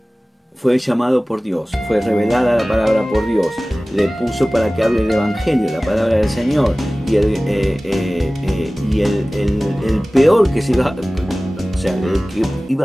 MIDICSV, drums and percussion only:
0, 0, Header, 1, 2, 480
1, 0, Start_track
1, 0, Tempo, 562324
1, 1480, Time_signature, 4, 2, 24, 8
1, 10827, End_track
2, 0, Start_track
2, 0, Title_t, "Drums"
2, 1474, Note_on_c, 9, 44, 54
2, 1474, Note_on_c, 9, 51, 52
2, 1482, Note_on_c, 9, 36, 71
2, 1559, Note_off_c, 9, 44, 0
2, 1559, Note_off_c, 9, 51, 0
2, 1567, Note_off_c, 9, 36, 0
2, 1721, Note_on_c, 9, 44, 61
2, 1721, Note_on_c, 9, 51, 45
2, 1807, Note_off_c, 9, 44, 0
2, 1807, Note_off_c, 9, 51, 0
2, 1966, Note_on_c, 9, 44, 57
2, 1966, Note_on_c, 9, 51, 58
2, 1967, Note_on_c, 9, 38, 73
2, 2051, Note_off_c, 9, 44, 0
2, 2051, Note_off_c, 9, 51, 0
2, 2053, Note_off_c, 9, 38, 0
2, 2213, Note_on_c, 9, 44, 69
2, 2213, Note_on_c, 9, 51, 53
2, 2298, Note_off_c, 9, 44, 0
2, 2298, Note_off_c, 9, 51, 0
2, 2334, Note_on_c, 9, 36, 57
2, 2419, Note_off_c, 9, 36, 0
2, 2449, Note_on_c, 9, 44, 66
2, 2449, Note_on_c, 9, 51, 70
2, 2535, Note_off_c, 9, 44, 0
2, 2535, Note_off_c, 9, 51, 0
2, 2687, Note_on_c, 9, 36, 65
2, 2690, Note_on_c, 9, 44, 66
2, 2690, Note_on_c, 9, 51, 52
2, 2691, Note_on_c, 9, 38, 23
2, 2772, Note_off_c, 9, 36, 0
2, 2775, Note_off_c, 9, 44, 0
2, 2775, Note_off_c, 9, 51, 0
2, 2777, Note_off_c, 9, 38, 0
2, 2928, Note_on_c, 9, 44, 66
2, 2928, Note_on_c, 9, 51, 73
2, 3013, Note_off_c, 9, 44, 0
2, 3013, Note_off_c, 9, 51, 0
2, 3057, Note_on_c, 9, 38, 87
2, 3142, Note_off_c, 9, 38, 0
2, 3166, Note_on_c, 9, 36, 78
2, 3170, Note_on_c, 9, 44, 71
2, 3170, Note_on_c, 9, 51, 50
2, 3251, Note_off_c, 9, 36, 0
2, 3255, Note_off_c, 9, 44, 0
2, 3255, Note_off_c, 9, 51, 0
2, 3299, Note_on_c, 9, 51, 55
2, 3300, Note_on_c, 9, 38, 30
2, 3384, Note_off_c, 9, 51, 0
2, 3386, Note_off_c, 9, 38, 0
2, 3403, Note_on_c, 9, 44, 61
2, 3403, Note_on_c, 9, 51, 62
2, 3488, Note_off_c, 9, 44, 0
2, 3488, Note_off_c, 9, 51, 0
2, 3645, Note_on_c, 9, 44, 64
2, 3645, Note_on_c, 9, 51, 47
2, 3730, Note_off_c, 9, 44, 0
2, 3730, Note_off_c, 9, 51, 0
2, 3778, Note_on_c, 9, 51, 46
2, 3863, Note_off_c, 9, 51, 0
2, 3885, Note_on_c, 9, 44, 66
2, 3885, Note_on_c, 9, 51, 66
2, 3887, Note_on_c, 9, 38, 81
2, 3971, Note_off_c, 9, 44, 0
2, 3971, Note_off_c, 9, 51, 0
2, 3972, Note_off_c, 9, 38, 0
2, 4122, Note_on_c, 9, 44, 75
2, 4122, Note_on_c, 9, 51, 51
2, 4207, Note_off_c, 9, 44, 0
2, 4207, Note_off_c, 9, 51, 0
2, 4252, Note_on_c, 9, 36, 68
2, 4338, Note_off_c, 9, 36, 0
2, 4366, Note_on_c, 9, 44, 59
2, 4366, Note_on_c, 9, 51, 68
2, 4451, Note_off_c, 9, 44, 0
2, 4451, Note_off_c, 9, 51, 0
2, 4605, Note_on_c, 9, 36, 60
2, 4610, Note_on_c, 9, 44, 72
2, 4610, Note_on_c, 9, 51, 49
2, 4690, Note_off_c, 9, 36, 0
2, 4695, Note_off_c, 9, 44, 0
2, 4695, Note_off_c, 9, 51, 0
2, 4848, Note_on_c, 9, 44, 68
2, 4848, Note_on_c, 9, 51, 67
2, 4849, Note_on_c, 9, 38, 27
2, 4933, Note_off_c, 9, 44, 0
2, 4933, Note_off_c, 9, 51, 0
2, 4935, Note_off_c, 9, 38, 0
2, 4972, Note_on_c, 9, 36, 66
2, 4973, Note_on_c, 9, 38, 100
2, 5058, Note_off_c, 9, 36, 0
2, 5058, Note_off_c, 9, 38, 0
2, 5089, Note_on_c, 9, 44, 62
2, 5091, Note_on_c, 9, 38, 41
2, 5175, Note_off_c, 9, 44, 0
2, 5176, Note_off_c, 9, 38, 0
2, 5214, Note_on_c, 9, 43, 66
2, 5300, Note_off_c, 9, 43, 0
2, 5319, Note_on_c, 9, 49, 80
2, 5320, Note_on_c, 9, 36, 85
2, 5404, Note_off_c, 9, 49, 0
2, 5406, Note_off_c, 9, 36, 0
2, 5447, Note_on_c, 9, 38, 26
2, 5533, Note_off_c, 9, 38, 0
2, 5555, Note_on_c, 9, 44, 73
2, 5555, Note_on_c, 9, 51, 56
2, 5640, Note_off_c, 9, 44, 0
2, 5640, Note_off_c, 9, 51, 0
2, 5685, Note_on_c, 9, 51, 61
2, 5688, Note_on_c, 9, 36, 78
2, 5771, Note_off_c, 9, 51, 0
2, 5773, Note_off_c, 9, 36, 0
2, 5791, Note_on_c, 9, 44, 74
2, 5791, Note_on_c, 9, 51, 76
2, 5793, Note_on_c, 9, 38, 83
2, 5877, Note_off_c, 9, 44, 0
2, 5877, Note_off_c, 9, 51, 0
2, 5878, Note_off_c, 9, 38, 0
2, 6037, Note_on_c, 9, 44, 87
2, 6037, Note_on_c, 9, 51, 63
2, 6122, Note_off_c, 9, 44, 0
2, 6122, Note_off_c, 9, 51, 0
2, 6166, Note_on_c, 9, 51, 54
2, 6167, Note_on_c, 9, 36, 75
2, 6251, Note_off_c, 9, 51, 0
2, 6252, Note_off_c, 9, 36, 0
2, 6276, Note_on_c, 9, 44, 75
2, 6276, Note_on_c, 9, 51, 75
2, 6362, Note_off_c, 9, 44, 0
2, 6362, Note_off_c, 9, 51, 0
2, 6513, Note_on_c, 9, 44, 75
2, 6513, Note_on_c, 9, 51, 58
2, 6517, Note_on_c, 9, 36, 76
2, 6598, Note_off_c, 9, 44, 0
2, 6598, Note_off_c, 9, 51, 0
2, 6603, Note_off_c, 9, 36, 0
2, 6647, Note_on_c, 9, 51, 58
2, 6732, Note_off_c, 9, 51, 0
2, 6762, Note_on_c, 9, 44, 77
2, 6762, Note_on_c, 9, 51, 83
2, 6764, Note_on_c, 9, 38, 99
2, 6848, Note_off_c, 9, 44, 0
2, 6848, Note_off_c, 9, 51, 0
2, 6850, Note_off_c, 9, 38, 0
2, 7001, Note_on_c, 9, 36, 69
2, 7004, Note_on_c, 9, 44, 77
2, 7004, Note_on_c, 9, 51, 53
2, 7087, Note_off_c, 9, 36, 0
2, 7089, Note_off_c, 9, 44, 0
2, 7089, Note_off_c, 9, 51, 0
2, 7131, Note_on_c, 9, 51, 66
2, 7216, Note_off_c, 9, 51, 0
2, 7241, Note_on_c, 9, 36, 88
2, 7244, Note_on_c, 9, 44, 75
2, 7244, Note_on_c, 9, 51, 71
2, 7326, Note_off_c, 9, 36, 0
2, 7329, Note_off_c, 9, 44, 0
2, 7329, Note_off_c, 9, 51, 0
2, 7378, Note_on_c, 9, 38, 28
2, 7463, Note_off_c, 9, 38, 0
2, 7482, Note_on_c, 9, 44, 74
2, 7482, Note_on_c, 9, 51, 48
2, 7567, Note_off_c, 9, 44, 0
2, 7567, Note_off_c, 9, 51, 0
2, 7611, Note_on_c, 9, 36, 67
2, 7616, Note_on_c, 9, 51, 55
2, 7697, Note_off_c, 9, 36, 0
2, 7701, Note_off_c, 9, 51, 0
2, 7725, Note_on_c, 9, 44, 79
2, 7725, Note_on_c, 9, 51, 67
2, 7727, Note_on_c, 9, 38, 105
2, 7811, Note_off_c, 9, 44, 0
2, 7811, Note_off_c, 9, 51, 0
2, 7812, Note_off_c, 9, 38, 0
2, 7959, Note_on_c, 9, 44, 86
2, 7959, Note_on_c, 9, 51, 58
2, 8044, Note_off_c, 9, 44, 0
2, 8044, Note_off_c, 9, 51, 0
2, 8092, Note_on_c, 9, 36, 83
2, 8096, Note_on_c, 9, 51, 55
2, 8177, Note_off_c, 9, 36, 0
2, 8182, Note_off_c, 9, 51, 0
2, 8201, Note_on_c, 9, 44, 79
2, 8201, Note_on_c, 9, 51, 73
2, 8287, Note_off_c, 9, 44, 0
2, 8287, Note_off_c, 9, 51, 0
2, 8439, Note_on_c, 9, 44, 72
2, 8439, Note_on_c, 9, 51, 50
2, 8442, Note_on_c, 9, 36, 75
2, 8524, Note_off_c, 9, 44, 0
2, 8524, Note_off_c, 9, 51, 0
2, 8528, Note_off_c, 9, 36, 0
2, 8572, Note_on_c, 9, 51, 57
2, 8658, Note_off_c, 9, 51, 0
2, 8677, Note_on_c, 9, 44, 72
2, 8677, Note_on_c, 9, 51, 71
2, 8679, Note_on_c, 9, 38, 99
2, 8763, Note_off_c, 9, 44, 0
2, 8763, Note_off_c, 9, 51, 0
2, 8764, Note_off_c, 9, 38, 0
2, 8920, Note_on_c, 9, 44, 74
2, 8920, Note_on_c, 9, 51, 56
2, 8924, Note_on_c, 9, 36, 83
2, 9005, Note_off_c, 9, 44, 0
2, 9005, Note_off_c, 9, 51, 0
2, 9009, Note_off_c, 9, 36, 0
2, 9054, Note_on_c, 9, 51, 59
2, 9139, Note_off_c, 9, 51, 0
2, 9162, Note_on_c, 9, 44, 77
2, 9162, Note_on_c, 9, 51, 66
2, 9166, Note_on_c, 9, 36, 92
2, 9247, Note_off_c, 9, 44, 0
2, 9247, Note_off_c, 9, 51, 0
2, 9252, Note_off_c, 9, 36, 0
2, 9410, Note_on_c, 9, 44, 73
2, 9410, Note_on_c, 9, 51, 53
2, 9495, Note_off_c, 9, 44, 0
2, 9495, Note_off_c, 9, 51, 0
2, 9537, Note_on_c, 9, 36, 75
2, 9537, Note_on_c, 9, 51, 59
2, 9623, Note_off_c, 9, 36, 0
2, 9623, Note_off_c, 9, 51, 0
2, 9651, Note_on_c, 9, 44, 72
2, 9651, Note_on_c, 9, 51, 72
2, 9653, Note_on_c, 9, 38, 103
2, 9736, Note_off_c, 9, 44, 0
2, 9736, Note_off_c, 9, 51, 0
2, 9738, Note_off_c, 9, 38, 0
2, 9894, Note_on_c, 9, 44, 86
2, 9894, Note_on_c, 9, 51, 54
2, 9979, Note_off_c, 9, 44, 0
2, 9979, Note_off_c, 9, 51, 0
2, 10014, Note_on_c, 9, 51, 59
2, 10019, Note_on_c, 9, 36, 76
2, 10100, Note_off_c, 9, 51, 0
2, 10104, Note_off_c, 9, 36, 0
2, 10133, Note_on_c, 9, 44, 84
2, 10133, Note_on_c, 9, 51, 79
2, 10218, Note_off_c, 9, 44, 0
2, 10218, Note_off_c, 9, 51, 0
2, 10371, Note_on_c, 9, 36, 72
2, 10372, Note_on_c, 9, 44, 71
2, 10372, Note_on_c, 9, 51, 64
2, 10456, Note_off_c, 9, 36, 0
2, 10457, Note_off_c, 9, 44, 0
2, 10457, Note_off_c, 9, 51, 0
2, 10504, Note_on_c, 9, 51, 57
2, 10506, Note_on_c, 9, 38, 33
2, 10589, Note_off_c, 9, 51, 0
2, 10591, Note_off_c, 9, 38, 0
2, 10616, Note_on_c, 9, 44, 79
2, 10616, Note_on_c, 9, 51, 73
2, 10617, Note_on_c, 9, 38, 92
2, 10701, Note_off_c, 9, 44, 0
2, 10701, Note_off_c, 9, 51, 0
2, 10703, Note_off_c, 9, 38, 0
2, 10827, End_track
0, 0, End_of_file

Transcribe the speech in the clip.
fue llamado por Dios, fue revelada la palabra por Dios, le puso para que hable el Evangelio, la palabra del Señor, y el, eh, eh, eh, y el, peor que se iba, o sea, el que iba